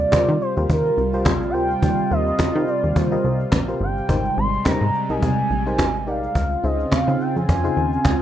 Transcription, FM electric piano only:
0.12 0.34 F4 medium
0.12 0.34 G4 medium
0.12 0.34 A#4 medium
0.12 0.34 C5 loud
0.57 0.83 F4 medium
0.57 0.84 G4 medium
0.57 0.84 A#4 medium
0.57 0.84 C5 medium
1.13 1.33 F4 medium
1.13 1.33 G4 medium
1.13 1.33 A#4 medium
1.13 1.33 C5 loud
1.54 1.81 F4 medium
1.54 1.81 G4 medium
1.54 1.81 A#4 medium
1.54 1.81 C5 medium
2.11 2.32 F4 medium
2.11 2.32 G4 medium
2.11 2.32 A#4 medium
2.11 2.32 C5 medium
2.55 2.82 F4 medium
2.55 2.82 G4 medium
2.55 2.82 A#4 medium
2.55 2.82 C5 medium
3.11 3.38 F4 medium
3.11 3.38 G4 medium
3.11 3.38 A#4 medium
3.11 3.39 D#5 medium
3.68 3.87 F4 medium
3.68 3.87 G4 medium
3.68 3.88 A#4 medium
3.68 3.88 C5 medium
4.09 4.36 D#4 medium
4.09 4.36 G4 medium
4.09 4.36 A#4 medium
4.09 4.36 C5 medium
4.66 4.87 D#4 medium
4.66 4.87 G4 medium
4.66 4.87 A#4 medium
4.66 4.87 C5 medium
5.10 5.36 D#4 medium
5.10 5.36 G4 medium
5.10 5.37 A#4 medium
5.10 5.37 D#5 medium
5.66 5.86 D#4 loud
5.66 5.86 G4 medium
5.66 5.86 A#4 medium
5.66 5.86 C5 loud
6.07 6.34 D#4 medium
6.07 6.34 G4 medium
6.07 6.34 A#4 medium
6.07 6.34 D5 medium
6.63 6.85 D#4 medium
6.63 6.85 F4 medium
6.63 6.85 G#4 medium
6.63 6.85 C5 medium
7.07 7.34 D#4 medium
7.07 7.34 F4 medium
7.07 7.34 G#4 medium
7.07 7.34 C5 medium
7.64 7.91 D#4 medium
7.64 7.91 F4 medium
7.64 7.91 G#4 medium
7.64 7.91 C5 loud

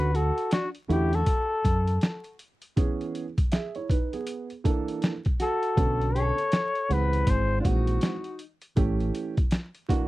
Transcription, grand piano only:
0.88 1.18 D3 medium
0.88 1.18 A3 medium
0.88 1.18 C#4 medium
0.88 1.18 F#4 medium
2.76 3.23 E3 medium
2.76 3.24 B3 medium
2.76 3.24 C#4 medium
2.76 3.24 G#4 medium
3.52 3.75 G#4 medium
3.52 3.74 E5 medium
3.76 3.89 E4 medium
3.76 3.89 C#5 medium
3.90 4.12 D#4 medium
3.90 4.12 B4 medium
4.13 4.49 B3 medium
4.13 4.49 G#4 medium
4.64 5.11 E3 medium
4.64 5.11 A#3 medium
4.64 5.11 D4 medium
4.64 5.12 A4 medium
5.76 6.33 D3 medium
5.76 6.33 B3 medium
5.76 6.33 C#4 medium
5.76 6.33 A4 medium
6.89 7.62 E3 medium
6.89 7.63 G#3 medium
6.89 7.63 C4 medium
6.89 7.96 F#5 medium
7.64 8.11 E3 medium
7.64 8.11 G#3 medium
7.64 8.11 C4 medium
7.64 8.11 F#4 medium
8.76 9.33 E3 medium
8.76 9.33 A3 medium
8.76 9.33 C#4 medium
8.76 9.33 G4 medium
9.89 10.07 E3 loud
9.89 10.07 A#3 medium
9.89 10.07 D4 medium
9.89 10.07 F#4 loud

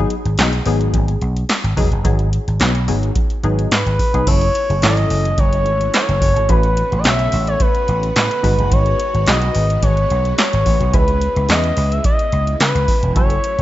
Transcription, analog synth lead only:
3.72 4.29 B4 medium
4.28 4.82 C#5 loud
4.83 5.40 D#5 loud
5.39 5.94 C#5 loud
5.94 6.51 C#5 loud
6.49 7.00 B4 loud
6.99 7.07 D#5 medium
7.05 7.47 E5 loud
7.48 7.63 C#5 medium
7.61 8.16 B4 loud
8.17 8.74 B4 loud
8.73 9.29 C#5 loud
9.28 9.82 D#5 loud
9.83 10.34 C#5 loud
10.38 10.95 C#5 loud
10.93 11.49 B4 loud
11.49 11.94 D#5 loud
11.92 12.04 E5 loud
12.05 12.57 D#5 loud
12.60 13.12 B4 loud
13.16 13.62 C#5 loud

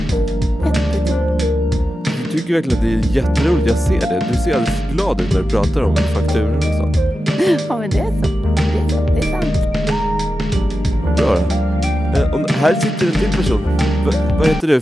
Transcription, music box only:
5.31 5.93 G4 medium
5.96 6.17 D5 loud
6.28 6.58 G5 medium
6.61 7.24 D#4 medium
7.26 7.58 G4 medium
8.24 8.54 G4 loud
8.57 9.19 G5 medium
9.22 9.84 D#4 medium
9.87 10.08 G#4 medium
10.53 11.15 G4 medium
11.18 11.38 D5 loud
11.51 11.80 G5 medium
11.83 12.46 D4 medium
12.49 12.80 G4 medium
13.46 13.76 G4 loud
13.79 14.41 G5 medium
14.44 14.60 D4 medium

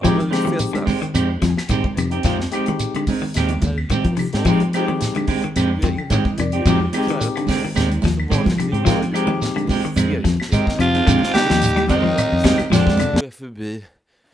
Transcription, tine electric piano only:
0.03 0.17 G#3 medium
0.03 0.17 C4 medium
0.03 0.18 D#4 medium
0.03 0.18 G4 loud
0.32 0.82 G#3 medium
0.32 0.82 C4 medium
0.32 0.83 D#4 medium
0.32 0.83 G4 medium
1.96 2.03 D#4 medium
1.96 2.04 G4 medium
2.10 2.17 D#4 medium
2.10 2.17 G4 loud
2.24 2.38 G#3 medium
2.24 2.38 C4 medium
2.24 2.38 D#4 medium
2.24 2.38 F4 loud
2.51 3.02 G#3 medium
2.51 3.02 C4 medium
2.51 3.03 D#4 medium
2.51 3.03 G4 medium
4.17 4.24 D#4 medium
4.17 4.25 G4 medium
4.33 4.39 D#4 medium
4.33 4.40 G4 loud
4.48 4.60 G#3 medium
4.48 4.60 C4 medium
4.48 4.61 D#4 medium
4.48 4.61 G4 medium
4.76 5.25 G#3 medium
4.76 5.25 C4 medium
4.76 5.25 D#4 medium
4.76 5.25 G4 medium
5.84 6.09 G5 medium
6.12 6.37 D#5 medium
6.39 6.45 D#4 medium
6.39 6.46 A#4 medium
6.39 6.65 D5 medium
6.54 6.59 D#4 medium
6.54 6.60 G4 loud
6.68 6.81 G#3 medium
6.68 6.81 C4 medium
6.68 6.81 D#4 medium
6.68 6.81 G4 loud
6.96 7.45 G#3 medium
6.96 7.46 C4 medium
6.96 7.46 D#4 medium
6.96 7.46 G4 loud
8.59 8.66 D#4 medium
8.59 8.66 G4 loud
8.74 8.80 D#4 loud
8.74 8.80 G4 loud
8.86 9.00 G#3 medium
8.86 9.00 C4 medium
8.86 9.00 D#4 medium
8.86 9.00 F4 loud
9.14 9.64 G#3 medium
9.14 9.65 C4 medium
9.14 9.65 D#4 medium
9.14 9.65 G4 loud
10.79 10.86 D#4 medium
10.79 10.86 G4 medium
10.92 10.99 D#4 medium
10.92 11.00 G#4 medium

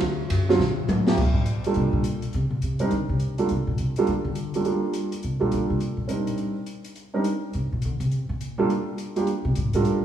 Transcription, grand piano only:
0.49 0.59 D3 medium
0.49 0.59 F#3 medium
0.49 0.59 C4 medium
0.49 0.59 F4 medium
1.07 1.17 F3 medium
1.07 1.17 A3 medium
1.07 1.17 A#3 medium
1.07 1.17 G4 medium
1.66 2.03 G3 medium
1.66 2.03 A#3 medium
1.66 2.03 D4 medium
1.66 2.03 F4 medium
1.66 2.04 A4 medium
2.80 2.90 G3 medium
2.80 2.90 C4 medium
2.80 2.90 D4 medium
2.80 2.90 D#4 medium
2.80 2.90 A#4 medium
3.38 3.48 G3 medium
3.38 3.48 A#3 medium
3.38 3.48 D4 medium
3.38 3.49 F4 medium
3.38 3.49 A4 medium
3.98 4.07 G3 medium
3.98 4.07 A#3 medium
3.98 4.07 D4 medium
3.98 4.07 F4 medium
3.98 4.07 A4 medium
4.55 4.64 G3 soft
4.55 4.64 A#3 soft
4.55 4.64 D4 soft
4.55 4.64 F4 soft
4.55 4.64 A4 medium
4.65 5.09 G3 soft
4.65 5.09 A#3 soft
4.65 5.09 D4 soft
4.65 5.09 F4 soft
4.65 5.09 A4 medium
5.40 5.78 G3 medium
5.40 5.78 A#3 medium
5.40 5.79 D4 soft
5.40 5.78 F4 medium
5.40 5.78 A4 medium
6.08 6.52 G3 soft
6.08 6.52 C4 soft
6.08 6.52 D4 soft
6.08 6.52 D#4 soft
6.08 6.52 A#4 soft
7.14 7.24 G3 medium
7.14 7.24 C4 medium
7.14 7.24 D4 medium
7.14 7.24 D#4 medium
7.14 7.24 A#4 medium
8.58 8.68 G3 medium
8.58 8.68 A#3 medium
8.58 8.68 D4 medium
8.58 8.69 F4 medium
8.58 8.69 A4 medium
9.16 9.26 G3 medium
9.16 9.26 A#3 medium
9.16 9.26 D4 medium
9.16 9.26 F4 medium
9.16 9.26 G4 medium
9.75 10.04 G3 medium
9.75 10.04 D4 medium
9.75 10.04 F4 medium
9.75 10.04 A4 medium
9.75 10.04 A#4 medium

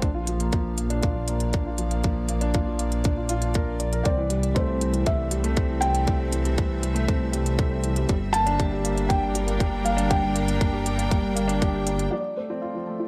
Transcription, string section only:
0.00 4.05 A#2 medium
0.00 1.63 C4 medium
0.00 0.88 A4 medium
0.00 4.06 F5 medium
0.75 4.05 A#3 medium
0.99 5.22 D5 medium
4.05 8.09 C3 medium
4.41 9.31 E5 medium
4.49 9.47 C4 medium
5.06 8.09 A4 medium
8.09 12.12 G3 medium
8.65 13.07 D4 medium
9.11 13.07 G5 medium
9.29 12.12 A#4 medium
12.13 13.07 F3 medium
12.39 13.07 C4 medium
12.50 13.07 A4 medium

